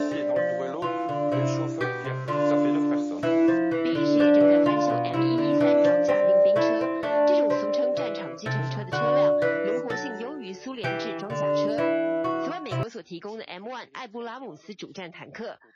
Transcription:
lute
Already playing: A3 C4
0.11 G3
0.36 F3
0.82 E3 F4
1.09 D3
1.32 C3 E4
1.80 B2 G4
2.05 C3
2.28 D3 F4
3.23 E3 E4
3.48 F3
3.71 E3
3.95 D3
4.19 F3 D4
4.40 E3
4.66 D3 F4
4.89 B2
5.13 C3 E4
5.38 D3
5.60 E3 D4
5.85 F3
6.08 G3 C4
6.56 A3 E4
6.81 C4
7.03 A3 D4
7.50 G3 C4
7.97 E3
8.46 C3 A4
8.92 D3 F#4
9.42 E3 B4
9.90 F#3 A4
10.83 E3 G4
11.30 D3
11.78 E3 E4
12.24 F#4
12.71 C3 E4

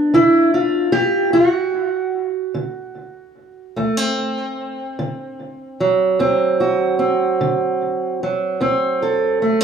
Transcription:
steel-string acoustic guitar
Already playing: B3 D4
0.14 D3 E4
0.54 F4
0.92 G4
1.33 D2 F#4
2.54 D3
3.76 D2 A3
3.97 C4
4.99 D3
5.80 F#3
6.19 D2 C4
6.60 F#4
6.99 C4
7.41 D3
8.23 F#3
8.60 D2 C4
9.02 A4
9.42 A3
9.61 C4

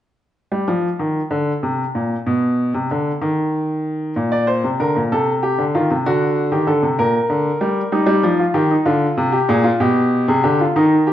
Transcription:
grand piano
0.52 G3
0.68 F3
0.99 D#3
1.31 D3
1.63 C3
1.95 A#2
2.26 B2
2.74 C3
2.91 D3
3.21 D#3
4.16 A#2
4.32 D5
4.47 C5
4.64 C3
4.80 D3 A#4
4.96 A#2
5.12 C3 A4
5.43 G4
5.58 D3
5.75 D#3 F4
5.91 C3
6.06 D3 F#4
6.52 D#3 G4
6.67 D3 A4
6.83 C3
6.99 A#2 A#4
7.30 D3
7.61 G3
7.92 G3 D#4
8.06 G3
8.23 F3
8.39 F4
8.54 D#3 G4
8.71 D#4
8.85 D3 F4
9.17 C3
9.32 G4
9.48 A#2 G#4
9.64 F4
9.80 B2 G4
10.28 C3 G#4
10.44 D3 G4
10.61 F4
10.76 D#3 D#4
11.07 G4

